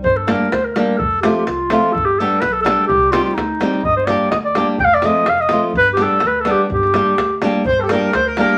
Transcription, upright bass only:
X:1
M:2/4
L:1/8
Q:1/4=126
K:Gm
V:1 name="Upright bass" clef=bass
G,,,2 D,,2 | F,,,2 C,,2 | G,,,2 =B,,,2 | C,,2 D,,2 |
G,,,2 D,,2 | F,,,2 F,,,2 | G,,,2 D,,2 | G,,,2 D,,2 |
G,,,2 D,,2 |]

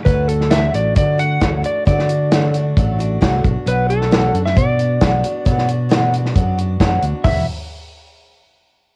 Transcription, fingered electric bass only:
X:1
M:4/4
L:1/16
Q:1/4=134
K:Bphr
V:1 name="Fingered electric bass" clef=bass
D,,6 A,,,2 D,4 D,,2 z2 | D,8 A,,,4 C,,2 B,,, z | B,,,6 F,,2 B,,4 B,,,2 z2 | B,,8 F,,4 F,,2 D,, z |
E,,,2 z12 z2 |]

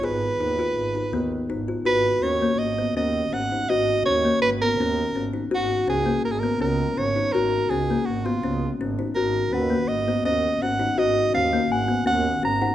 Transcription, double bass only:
X:1
M:5/4
L:1/8
Q:1/4=165
K:G#dor
V:1 name="Double bass" clef=bass
G,,,2 D,,2 G,,, z D,, z G,,,2 | G,,,2 D,,2 G,,,2 D,,2 G,,,2 | G,,,2 D,,2 G,,,2 D,,2 G,,,2 | G,,,2 C,,2 G,,,2 C,,2 G,,,2 |
G,,,2 C,,2 G,,,2 C,,2 G,,,2 | G,,,2 D,,2 G,,,2 D,,2 G,,,2 | G,,,2 D,,2 G,,,2 D,,2 G,,,2 |]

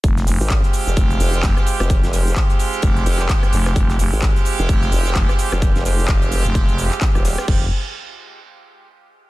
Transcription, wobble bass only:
X:1
M:4/4
L:1/16
Q:"Swing 16ths" 1/4=129
K:Fm
V:1 name="Wobble bass" clef=bass
z3 A,,,2 z2 F,,, z2 F,,,2 z3 F,,,- | F,,, F,,,3 z6 F,,,2 z4 | z3 A,,,2 z2 F,,, z2 F,,,2 z3 F,,,- | F,,, F,,,3 F,,,3 z6 E,,,2 z |
z16 |]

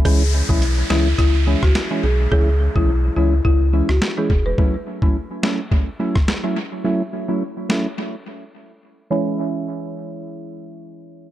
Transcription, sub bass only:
X:1
M:4/4
L:1/16
Q:"Swing 16ths" 1/4=106
K:C#m
V:1 name="Sub bass" clef=bass
C,,3 B,,,3 C,,2 C,,3 C,, z2 B,,,2 | C,,3 B,,,3 C,,2 C,,3 C,, z2 E,,,2 | z16 | z16 |
z16 |]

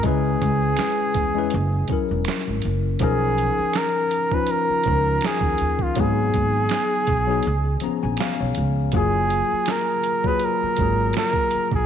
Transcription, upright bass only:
X:1
M:4/4
L:1/16
Q:"Swing 16ths" 1/4=81
K:F#
V:1 name="Upright bass" clef=bass
C,,2 C,,2 z2 =E,,2 F,,,2 z =E,,, z G,,, F,,,2 | B,,,3 z6 z C,,2 z D,, D,,2 | G,,,2 G,,,2 z2 B,,,2 C,,2 z A,,, z B,,, C,,2 | F,,,3 z6 z G,,,2 z3 A,,, |]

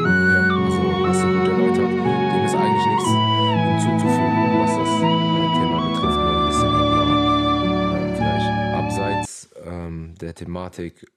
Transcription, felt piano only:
X:1
M:3/4
L:1/8
Q:1/4=60
K:Dlyd
V:1 name="Felt piano" clef=bass
F,, C, F, ^A, C, F, | A,, E, B, E E, B, | D,, A,, D, F, A,, D, |]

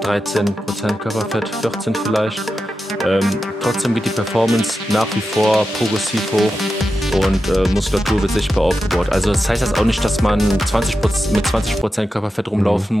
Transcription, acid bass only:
X:1
M:4/4
L:1/16
Q:1/4=142
K:Cm
V:1 name="Acid bass" clef=bass
G, z D A, z G, G, z G, G z A, G G, B, z | G, z D A, z G, G, z G, G z A, G G, B, z | G, z D G, z G, G, z G, z D G, z G, G, z | G, z D G, G, z D G, G, z G, z G, z G, z |
G, z D A, z G, G, z G, G z A, G G, B, z | G, z D A, z G, G, z G, G z A, G G, B, z | G, z D A, z G, G, z G, G z A, G G, B, z |]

